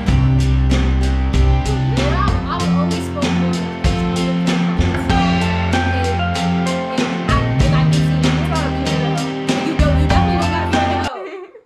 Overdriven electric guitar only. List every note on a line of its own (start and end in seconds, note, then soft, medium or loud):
0.08 1.65 C3 medium
0.40 0.70 G3 medium
0.72 1.95 G3 medium
1.03 3.53 C4 medium
1.33 2.27 G4 medium
1.65 2.28 D4 medium
1.96 2.27 G3 medium
2.27 2.58 F2 medium
2.59 4.16 F2 medium
2.90 4.47 C3 medium
3.22 4.46 F3 medium
3.53 4.77 A3 medium
3.85 5.10 F4 medium
4.16 5.10 C4 medium
4.47 5.09 F3 medium
4.78 5.10 A3 medium
5.10 5.72 F3 medium
5.41 6.65 A3 medium
5.73 7.29 F3 medium
6.03 6.97 C4 medium
6.35 8.85 G4 medium
6.66 7.28 A3 medium
6.97 8.54 C4 medium
7.29 7.60 A3 medium
7.60 8.21 D#3 medium
7.91 9.15 G3 medium
8.22 9.79 D#3 medium
8.54 9.47 C4 medium
8.86 10.10 G4 medium
9.16 9.78 G3 medium
9.48 10.10 C4 medium
9.79 10.10 G3 medium
10.11 10.71 F3 medium
10.41 11.08 A3 medium
10.72 11.08 F3 medium
11.03 11.08 C4 medium